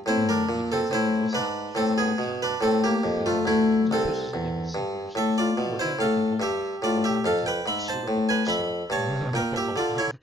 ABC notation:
X:1
M:12/8
L:1/8
Q:3/8=95
K:Aphr
V:1 name="Harpsichord"
[Ec] [DB]2 [CA] [Ec]2 [D=B]2 [CA] [=B,^G]2 [DB] | [CA] [B,G]2 [A,F] [A,E]2 [CA]6 | [K:Am] [Ae] [Fd]2 [Ec] [Af]2 [Ge]2 [Fd] [Ge] [Af] [Bg] | [eb] [ca]2 [B^g] [eb]2 [^ca]2 [_B=g] [Ge] [Fd] [Ec] |]
V:2 name="Harpsichord" clef=bass
A,,2 B,,2 A,,2 ^G,,2 A,,2 =B,,2 | A,,2 F,,2 D,,2 C,,2 E,,2 G,,2 | [K:Am] A,,2 B,,2 A,,2 G,,2 A,,2 F,,2 | ^G,,2 A,,2 F,,2 =G,,2 _B,,2 D,2 |]